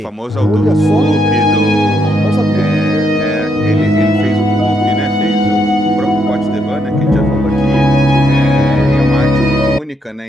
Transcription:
0.29 3.58 G#2 soft
0.29 4.22 A#3 soft
0.34 3.62 B3 soft
0.34 3.78 A#4 soft
0.40 2.05 G#2 soft
0.40 3.73 G#2 soft
0.62 0.96 D#3 soft
0.83 1.17 B3 soft
0.83 2.05 G#5 soft
1.04 1.38 D#4 soft
1.25 1.59 A#4 soft
1.46 1.80 D#4 soft
1.67 2.00 B3 soft
1.88 2.22 D#3 soft
2.09 3.73 G#2 soft
2.09 3.77 D#5 soft
2.31 2.64 B3 soft
2.53 2.86 D#3 soft
2.73 3.06 D#4 soft
2.93 3.27 A#4 soft
3.16 3.48 D#4 soft
3.36 3.69 B3 soft
3.56 7.05 G#2 soft
3.56 3.77 D#3 soft
3.64 6.96 B3 soft
3.68 7.01 E4 soft
3.72 7.12 E5 soft
3.77 5.41 G#2 soft
3.77 7.07 G#2 soft
3.77 4.18 E5 soft
3.98 4.31 E3 soft
4.19 4.52 B3 soft
4.19 6.69 F#5 soft
4.39 4.73 E4 soft
4.59 4.94 D#5 soft
4.81 5.15 E4 soft
5.00 5.35 B3 soft
5.23 5.56 E3 soft
5.43 7.06 G#2 soft
5.64 5.98 B3 soft
5.86 6.19 E3 soft
6.06 6.40 E4 soft
6.27 6.60 D#5 soft
6.48 6.81 E4 soft
6.70 7.03 B3 soft
6.91 9.79 C#3 soft
6.91 7.11 D#3 soft
6.97 9.79 B3 soft
7.02 9.79 E4 soft
7.06 9.79 C#3 soft
7.06 9.79 C#5 soft
7.11 8.73 C#2 soft
7.32 7.65 G#2 soft
7.52 7.85 B3 soft
7.52 8.72 G#5 soft
7.73 8.06 E4 soft
7.94 8.27 C#5 soft
8.14 8.48 E4 soft
8.35 8.68 B3 soft
8.57 8.89 G#2 soft
8.77 9.79 C#2 soft
8.77 9.79 D#5 medium
8.99 9.31 B3 soft
9.20 9.52 G#2 soft
9.39 9.72 E4 soft
9.60 9.79 C#5 soft

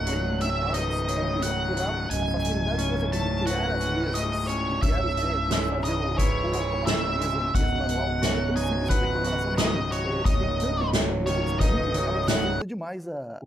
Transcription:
0.00 2.06 C#1 medium
0.00 1.08 D#2 soft
0.00 2.06 D#3 medium
0.00 4.78 F#3 medium
0.00 2.08 A3 medium
0.00 2.06 F#4 medium
0.00 2.54 F#4 soft
0.00 0.44 F#5 medium
0.06 1.07 F#3 medium
0.06 0.74 C#5 medium
0.06 closed hi-hat medium
0.40 1.41 D#3 soft
0.40 0.74 E5 medium
0.40 closed hi-hat soft
0.74 2.10 D#4 medium
0.74 1.08 B4 medium
0.74 1.44 D#5 medium
0.74 closed hi-hat medium
1.08 1.75 F#3 medium
1.08 1.76 C#5 medium
1.08 closed hi-hat soft
1.42 2.10 D#3 soft
1.42 2.10 F#5 medium
1.42 closed hi-hat medium
1.76 2.11 F#3 soft
1.76 closed hi-hat soft
2.09 4.79 C#1 medium
2.09 3.80 F#2 soft
2.09 7.50 C#3 medium
2.09 4.79 A3 medium
2.09 7.49 E4 medium
2.09 2.79 D#5 medium
2.09 3.12 G#5 medium
2.09 closed hi-hat medium
2.45 closed hi-hat medium
2.78 3.79 C#4 medium
2.78 3.47 C#5 medium
2.78 closed hi-hat medium
3.12 4.13 A3 soft
3.12 3.46 A5 medium
3.12 closed hi-hat soft
3.46 4.82 F#4 medium
3.46 4.14 B4 medium
3.46 4.17 F#5 medium
3.46 closed hi-hat medium
3.81 4.48 C#4 soft
3.81 closed hi-hat soft
4.14 4.82 A3 soft
4.14 4.47 D#5 medium
4.14 closed hi-hat medium
4.47 4.83 C#4 soft
4.47 4.82 C#5 medium
4.47 closed hi-hat soft
4.82 7.50 C#1 medium
4.82 6.52 C#2 medium
4.82 7.51 E3 medium
4.82 7.51 G#3 medium
4.82 5.17 C#5 medium
4.82 5.80 E5 medium
4.82 kick medium
4.82 closed hi-hat medium
5.16 5.50 D#6 medium
5.16 closed hi-hat soft
5.50 6.51 G#3 soft
5.50 6.18 C#5 medium
5.50 snare medium
5.50 closed hi-hat medium
5.84 6.85 C#3 medium
5.84 6.17 D#5 medium
5.84 closed hi-hat soft
6.18 7.54 E4 medium
6.18 6.52 B4 medium
6.18 6.86 C#5 medium
6.18 kick medium
6.18 closed hi-hat medium
6.52 7.19 G#3 medium
6.52 7.20 C#5 medium
6.52 closed hi-hat soft
6.86 7.54 C#3 soft
6.86 7.56 E5 medium
6.86 snare medium
6.86 closed hi-hat medium
7.20 7.54 G#3 soft
7.20 closed hi-hat medium
7.53 10.21 C#1 medium
7.53 9.24 B2 medium
7.53 12.62 D#3 medium
7.53 12.62 F#3 medium
7.53 10.22 B3 medium
7.53 12.62 F#4 medium
7.53 8.22 D#5 medium
7.53 8.55 F#5 medium
7.53 kick medium
7.53 closed hi-hat medium
7.89 closed hi-hat medium
8.22 9.23 F#4 medium
8.22 8.90 C#5 medium
8.22 snare medium
8.22 closed hi-hat medium
8.56 9.56 D#4 medium
8.56 8.89 G#5 medium
8.56 closed hi-hat soft
8.89 10.25 B4 medium
8.89 9.58 B4 medium
8.89 9.53 F#5 medium
8.89 kick medium
8.89 closed hi-hat medium
9.24 9.91 F#4 medium
9.24 closed hi-hat soft
9.58 10.25 D#4 medium
9.58 9.92 D#5 medium
9.58 snare medium
9.58 closed hi-hat medium
9.91 12.62 F#4 medium
9.91 10.25 C#5 medium
9.91 closed hi-hat soft
10.24 12.62 C#1 medium
10.24 11.94 D#2 medium
10.24 12.62 A3 medium
10.24 10.59 C#5 medium
10.24 10.89 D#5 medium
10.24 kick medium
10.24 closed hi-hat medium
10.60 10.93 D#5 medium
10.60 closed hi-hat medium
10.93 11.93 F#3 medium
10.93 11.61 C#5 medium
10.93 snare medium
10.93 closed hi-hat medium
11.26 12.27 D#3 medium
11.26 11.59 C#5 medium
11.26 closed hi-hat soft
11.60 12.62 D#4 medium
11.60 11.94 B4 medium
11.60 12.30 D#5 medium
11.60 kick medium
11.60 closed hi-hat medium
11.94 12.60 F#3 medium
11.94 12.62 C#5 medium
11.94 closed hi-hat medium
12.28 12.62 D#3 medium
12.28 12.59 F#5 medium
12.28 snare medium
12.28 closed hi-hat medium

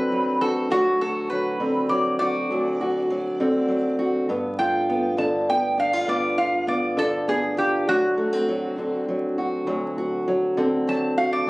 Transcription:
0.00 0.69 D2 medium
0.00 1.59 D3 medium
0.00 0.10 F#3 medium
0.00 0.67 C4 medium
0.00 0.40 F#4 medium
0.00 0.39 B4 loud
0.12 0.70 F#3 medium
0.41 0.67 F#4 medium
0.41 0.69 A4 medium
0.70 2.49 D2 medium
0.70 1.30 F#3 medium
0.70 1.00 F#4 loud
1.01 2.19 F#4 medium
1.01 1.29 A4 medium
1.30 1.89 F#3 medium
1.30 1.88 B4 medium
1.60 3.39 D3 medium
1.60 3.39 C4 medium
1.89 2.50 F#3 medium
1.89 2.18 D5 medium
2.19 2.80 F#4 medium
2.19 3.95 D5 medium
2.50 4.29 D2 medium
2.50 3.09 F#3 medium
2.81 3.98 F#4 medium
3.10 3.67 F#3 medium
3.40 5.16 D3 medium
3.40 4.26 C4 medium
3.68 4.29 F#3 medium
3.99 4.25 F#4 medium
4.29 6.05 G2 medium
4.29 4.88 B3 medium
4.59 5.77 F4 medium
4.59 5.17 G5 medium
4.89 5.48 B3 medium
5.17 6.96 D3 medium
5.17 5.78 D4 medium
5.17 5.48 A5 medium
5.49 6.07 B3 medium
5.49 5.78 G5 medium
5.78 5.93 D4 medium
5.78 6.08 F5 medium
5.93 6.37 F4 medium
6.07 7.84 G2 medium
6.07 6.66 B3 medium
6.07 6.38 D5 medium
6.38 7.56 F4 medium
6.38 6.67 F5 medium
6.67 7.27 B3 medium
6.67 6.97 D5 medium
6.97 8.78 D3 medium
6.97 8.17 D4 medium
6.97 7.28 A4 loud
7.28 7.84 B3 medium
7.28 7.58 G#4 medium
7.57 7.84 F4 medium
7.57 7.87 G4 medium
7.87 9.66 D2 medium
7.87 8.48 F#3 medium
7.87 9.04 F#4 loud
8.18 8.33 A3 medium
8.33 8.77 C4 soft
8.49 9.08 F#3 medium
8.78 10.57 D3 medium
8.78 10.58 C4 medium
9.08 9.67 F#3 medium
9.38 9.97 F#4 medium
9.67 11.46 D2 medium
9.67 10.27 F#3 medium
9.98 11.18 F#4 medium
10.28 10.87 F#3 medium
10.57 11.50 D3 medium
10.57 11.49 C4 medium
10.87 11.47 F#3 medium
10.87 11.17 A5 loud
11.18 11.50 F#4 medium
11.18 11.32 F5 medium
11.33 11.47 D5 medium
11.46 11.50 D2 medium

